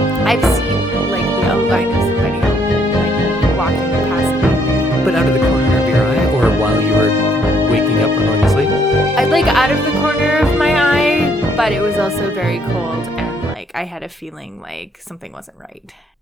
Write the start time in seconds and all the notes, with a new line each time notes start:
Already playing: D#3 C4 G#4 C5
0.17 G#1 G#2 C5, taiko low-mid
0.42 G1 G2 D3 D4 A#4 D5, taiko
0.68 G1 G2 D5
0.92 G1 G2 A#3 A#4 D5
1.17 G1 G2 D5
1.42 G1 G2 A#4 D5, taiko
1.67 G1 G2 D5
1.91 G1 G2 G4 D5, taiko low-mid
2.17 G1 G2 D5, taiko low-mid
2.42 F1 F2 D#3 G#3 C4 G#4 D#5, taiko
2.68 F1 F2 D#5
2.92 F1 F2 C5 D#5
3.18 F1 F2 D#5
3.42 F1 F2 C4 A#4 C5 D#5, taiko
3.66 F1 F2 D#5
3.92 F1 F2 G#4 D#5
4.17 F1 F2 D#5
4.41 C2 C3 D#4 G4 D#5, taiko
4.67 C2 C3 D#5
4.91 C2 C3 C4 F4 C5 D#5
5.16 C2 C3 D#5
5.42 C2 C3 D#4 D#5, taiko
5.67 C2 C3 D#5, taiko low-mid
5.92 C2 C3 G4 D#5, taiko mid
6.17 C2 C3 D#5, taiko low
6.41 G#1 G#2 D#3 C4 D#4 G#4 C5 D#5, taiko
6.66 G#1 G#2 C5
6.92 G#1 G#2 C5
7.17 G#1 G#2 C5
7.42 G#1 G#2 D#4 G#4 C5 D#5, taiko
7.68 G#1 G#2 C5
7.93 G#1 G#2 C5
8.18 G#1 G#2 C5
8.41 G1 G2 D3 A#3 G4 A#4 G5, taiko
8.67 G1 G2 A#4
8.92 G1 G2 A#4 C5
9.18 G1 G2 A#4
9.42 G1 G2 D4 A#4 D5, taiko
9.67 G1 G2 A#4
9.92 G1 G2 A#4
10.17 G1 G2
10.21 A#4
10.42 F1 F2 D#3 F4 D#5 F5, taiko
10.67 F1 F2 D#5
10.91 F1 F2 G#4 D#5
11.17 F1 F2 D#5
11.42 F1 F2 G#3 D#4 A#4 D#5, taiko
11.67 F1 F2 D#5
11.92 F1 F2 G#4 D#5
12.17 F1 F2 D#5
12.42 A#1 A#2 D3 F3 A#3 G4 A#4 D5
12.67 A#1 A#2 D5
12.92 A#1 A#2 F4 D5
13.17 A#1 A#2 D5
13.42 E1 E2 G#3 B3 E4 B4 D5